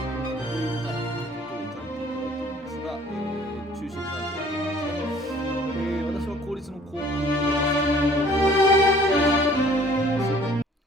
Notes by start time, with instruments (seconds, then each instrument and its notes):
Already playing: double bass section C2, cello section C3, viola section C4 D#4, violin section G4 C5
0.25 violin section D#6
0.39 double bass section A#1, cello section A#2, viola section D4 F4, violin section A#4 F5 G6
0.84 cello section D3, viola section D4 F4, violin section A#4 F5 F6
1.16 cello section C3
1.31 cello section A#2 D4, viola section D4, violin section F4 D5
1.63 cello section G#2
1.76 double bass section D#2, cello section C4, viola section C4, violin section D#4 C5
2.21 double bass section D2
2.64 double bass section D#2, cello section A#3, viola section A#3, violin section D#4 A#4
3.07 double bass section F2, cello section G#3, viola section G#3, violin section D4 G#4
3.51 double bass section D#2
3.94 double bass section F2, viola section F4, cello section F4, violin section G#4 F5
4.38 double bass section G2, viola section D#4, cello section D#4, violin section G4 D#5
4.82 double bass section F2, viola section D4, cello section D4, violin section F4 D5
5.02 viola section A#3, cello section A#3, violin section D4 A#4
5.23 double bass section D2, viola section C4, cello section C4, violin section D#4 C5
5.68 double bass section D#2, viola section A#3, cello section A#3, violin section D#4 A#4
6.12 double bass section D2
6.54 double bass section F2
6.97 double bass section D2, viola section D4, cello section D4, violin section F4 D5
7.39 double bass section D2
7.83 double bass section D2
8.27 double bass section D#2, cello section G4, viola section G4, violin section A#4 G5
8.70 double bass section D#2
9.11 double bass section D#2, cello section D4, viola section D4, violin section F4 D5
9.53 double bass section G#1, cello section C4, viola section C4, violin section F4 C5
9.98 double bass section A#1
10.18 cello section G3, viola section G3, violin section A#3 G4
10.41 double bass section A#1, cello section A#3, viola section A#3, violin section D4 A#4